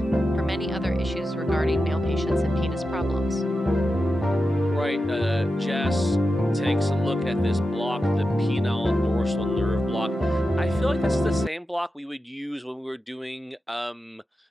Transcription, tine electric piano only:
0.12 0.47 D2 loud
0.67 0.73 C2 soft
0.84 1.05 C2 medium
1.49 1.70 D2 medium
1.76 1.97 F2 medium
2.03 2.17 D2 medium
2.30 2.65 D2 loud
2.85 2.92 C2 soft
3.02 3.23 C2 medium
3.66 3.87 D2 loud
3.94 4.15 F2 medium
4.21 4.77 G2 medium
5.04 5.10 G2 soft
5.21 5.42 G2 medium
5.85 6.06 F2 medium
6.12 6.33 G2 medium
6.39 6.53 A2 medium
6.66 7.01 G2 loud
7.21 7.28 F2 soft
7.39 7.60 F2 medium
8.03 8.24 G2 medium
8.30 8.51 A2 medium
8.57 8.71 G2 medium
8.85 9.19 D2 loud
9.39 9.46 C2 soft
9.57 9.78 C2 medium
10.21 10.42 D2 medium
10.49 10.70 F2 medium
10.75 10.89 D2 medium
11.03 11.37 D2 loud

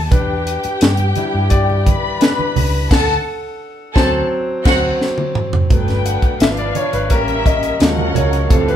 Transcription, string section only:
0.12 1.83 G4 medium
0.12 1.83 G5 medium
1.86 2.89 B4 medium
1.86 2.89 B5 medium
2.90 3.14 A4 medium
2.90 3.14 A5 loud
3.95 4.19 A4 medium
3.95 4.19 A5 medium
4.66 4.90 F#4 loud
4.66 4.89 F#5 loud
5.71 6.39 D4 medium
5.71 6.39 B4 medium
5.71 6.39 G5 medium
6.40 7.09 D4 medium
6.40 7.09 B4 medium
6.40 7.09 F5 medium
7.10 7.79 C#4 medium
7.10 7.79 A#4 medium
7.10 7.79 E5 medium
7.80 8.49 C#4 medium
7.80 8.49 A#4 medium
7.80 8.49 F#5 medium
8.50 8.75 C4 medium
8.50 8.75 A4 medium
8.50 8.75 F5 medium

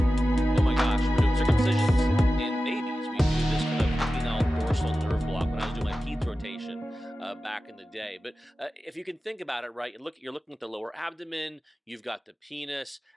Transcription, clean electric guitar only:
0.00 1.57 B3 medium
0.37 1.97 D#4 medium
1.59 3.20 B3 loud
1.99 3.19 D#4 medium
3.20 4.79 D#3 medium
3.60 5.20 A#3 medium
4.81 6.42 D#3 medium
5.21 6.41 A#3 medium
6.42 8.01 A#3 medium
6.82 8.42 C#4 medium
8.02 9.64 A#3 medium
8.43 9.64 C#4 medium

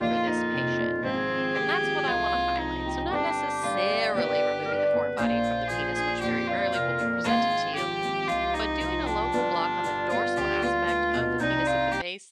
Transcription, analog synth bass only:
0.01 1.00 F2 loud
1.04 2.09 G#1 medium
2.08 3.07 C2 loud
3.11 4.10 G1 medium
4.15 5.14 G1 loud
5.19 6.23 A#1 medium
6.22 7.21 F2 loud
7.26 8.30 G#1 medium
8.29 9.28 C2 loud
9.33 10.38 G1 medium
10.37 11.36 D2 loud
11.40 12.02 C2 loud

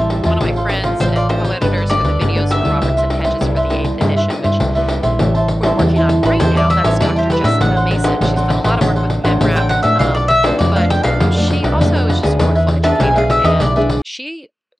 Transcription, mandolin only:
1.01 1.06 C5 medium
1.16 1.29 D5 medium
1.29 1.61 C5 medium
1.62 1.89 B4 medium
1.90 2.46 D5 medium
2.51 4.57 E5 loud
6.26 6.40 B4 medium
6.41 6.55 C5 medium
6.57 6.71 D5 medium
6.70 6.85 E5 medium
6.85 7.00 C#5 medium
7.02 7.16 D5 medium
7.19 7.32 G4 soft
7.32 7.46 B4 medium
7.45 7.60 E5 medium
7.61 8.77 F#5 medium
9.57 9.69 G5 medium
9.69 9.82 F#5 loud
9.83 9.99 E5 medium
9.99 10.14 F5 medium
10.15 10.30 D5 medium
10.28 10.44 E5 loud
10.43 10.58 C5 medium
10.59 10.74 D5 medium
10.76 10.90 F5 medium
10.90 11.03 G5 loud
11.03 11.90 F5 medium
12.84 12.99 A5 medium
13.01 13.15 G#5 medium
13.18 13.30 F5 medium
13.30 13.45 E5 medium
13.45 13.59 D#5 medium
13.61 14.02 D5 medium

